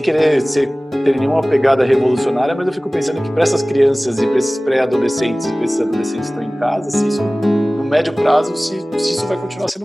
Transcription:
Already playing: B2
0.18 D3 C#4 F#4 G#4
0.92 C#4 F#4 G#4
1.18 A2
1.43 C#4 F#4 G#4
1.93 C#4 F#4 G#4
2.17 D3 C#4 F#4 G#4
2.93 C#4 F#4 G#4
3.17 A2
3.41 C#4 F#4 G#4
4.17 A3 C#4 G#4 B4
4.93 C#4 G#4 B4
5.17 E3
5.43 A3 D4 G4
5.93 G#3 C#4 F#4
6.18 D3
6.93 G#3 C#4 F#4
7.18 A2
7.42 G#3 C#4 F#4
8.16 E3 B3 D4 G#4
8.92 B3 D4 G#4
9.17 B2

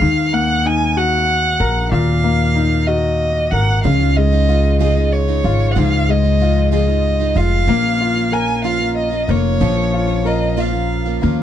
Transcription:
Already playing: F5
0.01 D#2 D#3
0.33 A#3 F#5
0.66 D#4 G#5
0.97 F#4 F#5
1.60 A#1 A#4
1.92 D#2 A#2 F5
2.24 A#3
2.56 D#4
2.87 F#4 D#5
3.51 G#1 A#4 F#5
3.84 C#2 C#3 F3 G#3 D#4 F4 F5
4.00 G#3 D#4 F4
4.16 G#3 D#5
4.32 G#3 D#4 F4
4.48 F3 G#3 D#4 F4
4.79 C#3 F3 G#3 D#4 F4 G#4 D#5
4.95 G#3 D#4 F4
5.12 C#5
5.28 G#3 D#4 F4
5.43 G#1 F3 G#3 D#4 F4
5.71 C#3 F#5
5.76 C#2 G#2 F3 G#3 D#4 F4 F5
5.92 G#3 D#4 F4
6.09 G#3 D#5
6.24 G#3 D#4 F4
6.40 F3 G#3 D#4 F4
6.72 C#3 F3 G#3 D#4 F4 G#4 D#5
6.88 G#3 D#4 F4
7.20 G#3 D#4 F4
7.35 F1 F3 G#3 D#4 F4 F5
7.67 A#1 A#2 F3 A#3 C#4 F4
7.83 A#3 C#4 F4
8.01 F4
8.16 A#3 C#4 F4
8.31 F3 A#3 C#4 F4 A#4 G#5
8.64 A#2 F3 A#3 C#4 F4 F5
8.79 A#3 C#4 F4
8.97 D#5
9.11 A#3 C#4 F4
9.27 F1 F3 A#3 C#4 F4 C#5
9.60 A#1 A#2 F3 A#3 C#4 F4
9.76 A#3 C#4 F4
9.93 F4
10.08 A#3 C#4 F4
10.24 F3 A#3 C#4 F4 A#4 D#5
10.56 A#2 F3 A#3 C#4 F4 F5
10.73 A#3 C#4 F4
11.06 A#3 C#4 F4
11.21 D#2 F3 A#3 C#4 F4

